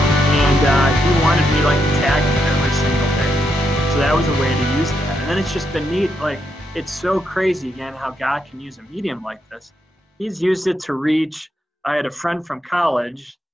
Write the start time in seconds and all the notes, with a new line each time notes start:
Already playing: A3 D4 F#4 C5 D5 C6 D6
0.09 G1 D3 F#3 A3 D4 F#4 C5 F#6
0.38 G1 D3 F#3 A3 D4 F#4 C5
0.67 G1 A6
0.94 G1 D3 F#3 A3 D4 F#4 C5
1.23 G1 D3 F#3 A3 D4 F#4 C5 A6
1.51 G1 G3 B3 E4 G4 B4 E5 D6 F#6
2.08 G1 G3 B3 E4 G4 B4 G6
2.36 G1 G3 B3 E4 G4 B4
2.64 G1 G3 B3 E4 G4 B4 G6
2.92 G1
3.20 G1 G3 B3 E4 G4 B4 E6
3.49 G1 G3 B3 E4 G4 B4
3.77 G1 G3 B3 E4 G4 B4 D6 E6
4.05 G1 D6
4.33 G1 G3 B3 E4 G4 B4
4.61 G1 G3 B3 E4 G4 B4 F#6
4.89 G1 G3 B3 E4 G4 B4
5.17 G1 G6
5.45 G1 G3 B3 E4 G4 B4
5.74 G1 G3 B3 E4 G4 B4 G6
6.02 G1 A3 C4 E4 A4 G5 C6 G6
6.59 G1 A3 C4 E4 A4 A6
6.88 G1 A3 C4 E4 A4
7.16 G1 A3 C4 E4 A4 A6
7.44 G1
7.72 G1 A3 C4 E4 A4 G6
8.01 G1 A3 C4 E4 A4
8.29 G1 A3 C4 E4 F#4 A4 E6
8.57 G1
8.85 G1 A3 C4 E4 A4
9.12 G1 A3 C4 E4 A4 F#6
9.42 G1 A3 C4 E4 A4
9.69 G1 G6
9.97 G1 A3 C4 E4 A4
10.25 G1 A3 C4 E4 A4 G6